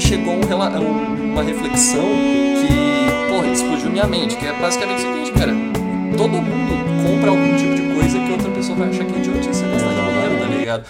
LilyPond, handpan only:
<<
  \new Staff \with { instrumentName = "Handpan" } { \time 7/8 \key b \minor \tempo 4 = 79 cis'8 a'16 cis'16 a'8 cis'16 b'8 b16 a'16 b16 fis'8 | b8 b'16 b16 fis'8 b16 b'8 b16 b'16 b16 fis'8 | cis'8 a'16 cis'16 a'8 cis'16 b'8 b16 a'16 b16 fis'8 | r8 b'16 b16 fis'8 b16 b'8 b16 b'16 b16 fis'8 | }
  \new Staff \with { instrumentName = "Handpan" } { \clef bass \time 7/8 \key b \minor r2. r8 | r2. r8 | a4 e4 e4. | b4 fis4 fis4. | }
>>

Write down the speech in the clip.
chegou um um- uma reflexão que, porra, explodiu minha mente, que é basicamente o seguinte, cara. Todo mundo compra algum tipo de coisa que outra pessoa vai achar que é idiotice é gastar Exatamente. dinheiro, tá ligado?